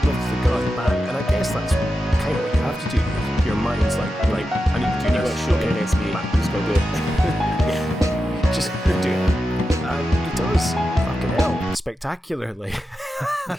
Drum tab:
CC |----------------|----------------|----------------|----------------|
SD |----------------|----------------|----------------|----------------|
T2 |----------------|----------------|----------------|------oo----oo--|
FT |oo----o-o--o-oo-|oo----o-o--o-oo-|oo----o-o--o-oo-|oo----o-o-oo-oo-|
BD |o---o---o---o---|o---o---o---o---|o---o---o---o---|o---o---o---o---|

CC |x---------------|----------------|----------------|
SD |------------o---|------------o---|------------o---|
T2 |----------------|----------------|----------------|
FT |o--o-o--o--o-o--|o--o-o--o--o-o--|o--o-o--o--o-o--|
BD |o---o---o---o---|o---o---o---o---|o---o---o---o---|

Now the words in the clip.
lifts the gun, bang, and I guess that's kind of what you have to do. Your mind's like, When right, you- I need to do When you this. got to shoot okay, your best mate, bang. you just got to do it. Yeah, just do it. And he does, and fucking hell, spectacularly.